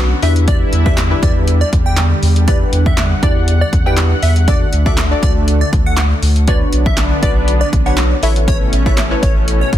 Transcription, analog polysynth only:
0.00 0.16 C#4 medium
0.00 0.17 D4 medium
0.00 0.17 F#4 medium
0.00 0.17 B4 medium
0.22 0.73 D4 medium
0.22 0.73 E4 medium
0.22 0.73 G4 medium
0.22 0.73 B4 medium
0.86 0.97 D4 medium
0.86 0.97 E4 medium
0.86 0.98 G4 medium
0.86 0.98 B4 medium
1.11 1.60 D4 medium
1.11 1.60 E4 medium
1.11 1.60 G4 medium
1.11 1.61 B4 medium
2.48 2.86 D4 medium
2.48 2.86 E4 medium
2.48 2.86 G4 medium
2.48 2.86 B4 medium
3.23 3.54 D4 medium
3.23 3.54 E4 medium
3.23 3.54 G4 medium
3.23 3.54 D5 medium
3.86 4.17 D4 medium
3.86 4.17 E4 medium
3.86 4.17 G4 medium
3.86 4.17 B4 medium
4.48 4.67 D4 medium
4.48 4.67 F#4 medium
4.48 4.67 A4 medium
4.48 4.67 D5 medium
4.86 4.98 D4 medium
4.86 4.98 F#4 medium
4.86 4.98 A4 medium
4.86 4.98 D5 medium
5.11 5.60 D4 medium
5.11 5.61 F#4 medium
5.11 5.61 A4 medium
5.11 5.61 D5 medium
6.48 6.86 D4 medium
6.48 6.86 F#4 medium
6.48 6.86 B4 medium
6.48 6.86 C#5 medium
7.23 7.54 D4 medium
7.23 7.54 F#4 medium
7.23 7.54 B4 medium
7.23 7.54 D5 medium
7.86 8.16 D4 medium
7.86 8.17 F#4 medium
7.86 8.17 B4 medium
7.86 8.17 C#5 medium
8.23 8.73 E4 medium
8.23 8.73 A4 medium
8.23 8.73 B4 medium
8.23 8.73 C#5 medium
8.86 8.98 E4 medium
8.86 8.98 A4 medium
8.86 8.98 B4 medium
8.86 8.98 C#5 medium
9.11 9.60 E4 medium
9.11 9.60 A4 medium
9.11 9.61 B4 medium
9.11 9.61 C#5 medium

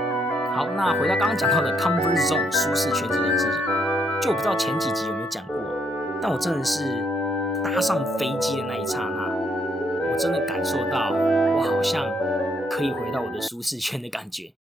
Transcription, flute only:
0.00 0.57 B5 loud
0.85 1.05 G6 loud
1.04 1.22 B6 loud
1.22 1.28 A6 loud
1.41 1.59 G6 loud
1.60 1.78 F#6 loud
1.79 1.99 E6 loud
1.97 2.15 A6 loud
2.16 2.22 B6 loud
2.35 2.41 A6 loud
2.53 2.59 G6 loud
2.72 2.78 F#6 loud
2.91 2.97 E6 loud
3.09 3.30 F#6 loud
3.28 3.49 G6 loud
3.47 3.68 F#6 loud
3.67 3.86 E6 loud
3.86 3.96 D6 medium
3.98 4.02 D6 medium
4.07 4.27 E6 medium
4.28 5.27 C#6 medium
5.49 6.21 D6 medium
6.25 6.64 C#6 medium
6.62 7.77 B5 medium
7.76 8.88 A5 medium
8.88 9.69 A5 medium
9.99 10.55 G5 medium
10.54 11.11 A5 medium
11.09 12.21 B5 medium
12.20 12.79 A5 medium
12.78 13.37 B5 medium
13.38 13.48 A5 soft

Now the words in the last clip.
好，那回到刚刚讲到的 comfort zone 舒适圈这件事情。就我不知道前几集有没有讲过，但我真的是搭上飞机的那一刹那，我真的感受到我好像可以回到我的舒适圈的感觉。